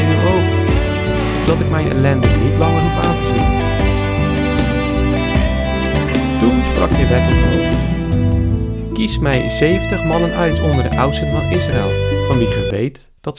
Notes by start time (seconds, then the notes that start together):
Already playing: G2 D3 F#3 A3 D4 E4 F#4 A4 D5 E5 F#5 D6
0.29 F#2 F#3, closed hi-hat
0.68 F#3 D4 D5, kick, closed hi-hat
1.06 A1 F#3 A3 D4 F#4, closed hi-hat
1.23 C5
1.45 F#1 F#3 A3 D4 F#4, snare, closed hi-hat
1.84 F#1 F#3 A3 D4 F#4, closed hi-hat
2.23 G1 G2 D3 G3 B3 D4 G4 B4 D5 G5, kick, closed hi-hat
2.62 G3 G4 G5, closed hi-hat
2.82 A1
3.01 G3 B3 D4 G4, snare, closed hi-hat
3.40 G1 G3 G4 G5, kick, closed hi-hat
3.60 E4 E5
3.79 G3 D4 D5, kick, closed hi-hat
4.17 D2 G3 B3 D4 G4, closed hi-hat
4.38 D4 D5
4.56 B1 G3 B3 D4 G4, snare, closed hi-hat
4.96 B1 G3 B3 D4 G4, closed hi-hat
5.16 E4 E5
5.34 C2 D2 C3 G3 A3 C4 D4 E4 G4 C5 E5, kick, closed hi-hat
5.73 G3, closed hi-hat
5.93 D2 D4 D5
6.12 C3 G3 C4 D4 G4, snare, closed hi-hat
6.16 C5
6.52 C2 G3, closed hi-hat
6.76 D4 D5
6.91 E2 B2 D3 E3 G3 D4 E4 B4 E5, kick, closed hi-hat
6.95 E5
7.31 B1 E3 G3 B3 D4 E4, kick, closed hi-hat
7.70 B1 E3 G3 D4 E4, snare, closed hi-hat
7.92 high tom
8.10 G1 E3 G3 B3 D4 E4, closed hi-hat, mid tom
8.32 floor tom
8.51 A1 A3
8.91 E4
9.12 B1
9.31 A3 E5
9.71 A1 E4
10.11 A3 D5
10.51 E2 E4
10.73 F#5
10.91 D2 A3 E5
11.31 F#1 E4
11.54 D5
11.71 G1 G3 B4
12.11 D4
12.30 A1 B4
12.50 G4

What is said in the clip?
in uw ogen, opdat ik mijn ellende niet langer hoef aan te zien. Toen sprak je wet tot Mozes: Kies mij zeventig mannen uit onder de oudsten van Israël, van wie ge weet dat